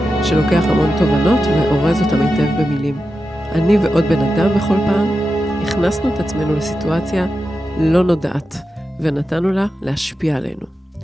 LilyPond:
<<
  \new Staff \with { instrumentName = "Violin section" } { \time 3/4 \key cis \minor \tempo 4 = 56 fis''4 e''4 fis''8 r8 | e''2.~ | e''2. | }
  \new Staff \with { instrumentName = "Violin section" } { \time 3/4 \key cis \minor fis'8 fis'8 gis'4 fis'8 r8 | gis'2.~ | gis'2. | }
  \new Staff \with { instrumentName = "Viola section" } { \clef bass \time 3/4 \key cis \minor a4 gis8 fis8 a8 r8 | gis2.~ | gis2. | }
  \new Staff \with { instrumentName = "Cello section" } { \clef bass \time 3/4 \key cis \minor cis,2~ cis,8 r8 | cis,2.~ | cis,2. | }
>>